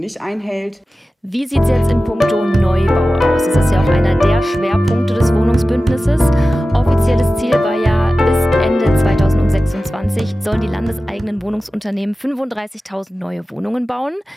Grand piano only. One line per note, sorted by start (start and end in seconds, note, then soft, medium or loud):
1.55 2.51 G3 soft
1.55 2.51 A3 soft
1.55 2.52 E4 soft
2.20 2.85 F4 medium
2.20 2.90 D5 medium
2.88 3.20 C4 medium
2.88 3.19 A4 medium
3.20 3.54 D#4 medium
3.20 3.90 B4 medium
3.55 4.18 A3 soft
3.55 4.18 C4 soft
3.55 4.19 D#4 medium
3.87 4.19 F4 medium
3.87 4.22 C5 medium
4.20 5.20 F4 medium
4.20 6.16 D5 medium
5.20 6.16 A3 soft
5.20 6.17 A#3 soft
5.20 6.17 F4 medium
6.19 6.65 A#3 soft
6.19 6.65 D4 soft
6.19 6.66 E4 medium
6.86 8.82 G3 soft
6.86 8.82 A3 soft
6.86 8.82 E4 soft
7.52 8.16 F4 medium
7.52 8.21 D5 medium
8.18 8.51 C4 medium
8.18 8.53 A4 medium
8.52 11.48 F#4 medium
8.52 11.48 C5 medium
8.85 9.49 A3 soft
8.85 9.49 C4 soft
8.85 9.50 D#4 medium
10.52 11.48 A3 soft
10.52 11.48 A#3 soft
10.52 11.49 F4 medium
11.52 12.16 A#3 soft
11.52 12.16 D4 soft
11.52 12.16 E4 medium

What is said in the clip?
nicht einhält. Wie sieht es jetzt in puncto Neubau aus? Das ist ja auch einer der Schwerpunkte des Wohnungsbündnisses. Offizielles Ziel war ja, bis Ende 2026 sollen die landeseigenen Wohnungsunternehmen 35.000 neue Wohnungen bauen,